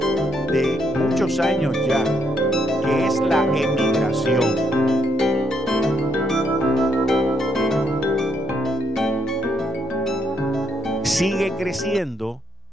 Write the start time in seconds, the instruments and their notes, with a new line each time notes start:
Already playing: bassoon D2
0.01 grand piano G3, alto flute C4, marimba E4 G4, violin C6
0.17 grand piano D3, alto flute C4, marimba F4, violin E5
0.32 alto flute C4, marimba D4 D5, violin A5
0.48 grand piano F3, alto flute C4, marimba G4 A4
0.64 grand piano E3, alto flute C4, marimba D4, violin D6
0.79 alto flute C4, marimba E4 E5, violin E5
0.95 grand piano C3, alto flute C4, marimba C4 G4
1.11 grand piano F3, alto flute C4, marimba E4, violin E5
1.27 marimba C4 C5
1.42 bassoon A2, grand piano G3, alto flute C4, marimba C5 D5, violin G5
1.58 grand piano D3, alto flute C4, marimba D4
1.74 alto flute C4, marimba A4 C5, violin D6
1.89 grand piano A3, alto flute C4, marimba E4 G4, violin D6
2.05 grand piano D3, alto flute C4, marimba G4, violin E5
2.21 alto flute C4, marimba D4 D5
2.37 grand piano G3, alto flute C4, marimba G4 C5
2.52 grand piano E3, alto flute C4, marimba D4, violin E6
2.68 alto flute C4, marimba E4 E5, violin E5
2.84 grand piano C3, alto flute C4, marimba C4 G4
2.99 alto flute C4, marimba E4, violin E5
3.15 alto flute C4, marimba C4 C5
3.31 grand piano G3, alto flute C4, marimba C5 D5, violin G5
3.47 grand piano D3, alto flute C4, marimba D4
3.62 alto flute C4, marimba A4 C5, violin D6
3.78 grand piano A3, alto flute C4, marimba E4 G4, violin D6
3.93 grand piano D3, alto flute C4, marimba G4, violin E5
4.09 alto flute C4, marimba D4 D5
4.25 grand piano G3, alto flute C4, marimba G4 C5
4.40 grand piano E3, alto flute C4, marimba D4, violin E6
4.56 alto flute C4, marimba E4 E5, violin E5
4.72 grand piano C3, marimba C4 G4, alto flute C4
4.88 alto flute C4, marimba E4, violin E5
5.04 marimba C4 C5
5.19 bassoon C2, grand piano G3, alto flute E4, marimba A#4 C5, violin G5
5.35 marimba D4, alto flute E4
5.51 alto flute E4, marimba A4 A#4, violin C6
5.66 grand piano A3, marimba E4 G4, alto flute E4, violin C6
5.82 grand piano D3, alto flute E4, marimba G4, violin E5
5.98 marimba D4 C5, alto flute E4
6.14 grand piano G3, alto flute E4, marimba G4 A#4
6.29 grand piano E3, marimba D4, alto flute E4, violin D6
6.45 alto flute E4, marimba E4 D5
6.61 grand piano C3, marimba C4 G4, alto flute E4
6.76 alto flute E4, marimba E4, violin E5
6.92 marimba C4 A#4, alto flute E4
7.08 grand piano G3, alto flute E4, marimba A#4 C5, violin G5
7.23 marimba D4, alto flute E4
7.39 alto flute E4, marimba A4 A#4, violin C6
7.55 grand piano A3, alto flute E4, marimba E4 G4, violin C6
7.71 grand piano D3, alto flute E4, marimba G4, violin E5
7.87 marimba D4 C5, alto flute E4
8.02 grand piano G3, alto flute E4, marimba G4 A#4
8.17 grand piano E3, marimba D4, alto flute E4, violin D6
8.34 alto flute E4, marimba E4 D5
8.49 grand piano C3, marimba C4 G4, alto flute E4
8.65 marimba E4, alto flute E4, violin E5
8.81 marimba C4 A#4
8.96 bassoon A2, grand piano A3, alto flute C#4, marimba C#5, violin G5
9.12 alto flute C#4, marimba E4
9.27 alto flute C#4, marimba A4 C#5, violin C#6
9.43 grand piano A#3, alto flute C#4, marimba G4
9.59 grand piano E3, alto flute C#4, marimba A4, violin E5
9.75 alto flute C#4, marimba E4 C#5
9.90 grand piano A3, alto flute C#4, marimba G4 C#5
10.06 grand piano G3, alto flute C#4, marimba E4, violin E6
10.22 alto flute C#4, marimba G4 E5
10.38 grand piano C#3, alto flute C#4, marimba C#4 G4
10.53 alto flute C#4, marimba G4, violin E5
10.69 alto flute C#4, marimba C#4 A#4
10.84 grand piano A3, alto flute C#4, marimba C#5, violin G5
11.00 alto flute C#4, marimba E4
11.16 alto flute C#4, marimba A4 C#5, violin C#6
11.31 grand piano A#3, alto flute C#4, marimba G4
11.48 grand piano E3, alto flute C#4, marimba A4, violin E5
11.63 alto flute C#4, marimba E4 C#5
11.79 grand piano A3, alto flute C#4, marimba G4 C#5
11.94 grand piano G3, alto flute C#4, marimba E4, violin E6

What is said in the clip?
de muchos años ya, que es la emigración. Sigue creciendo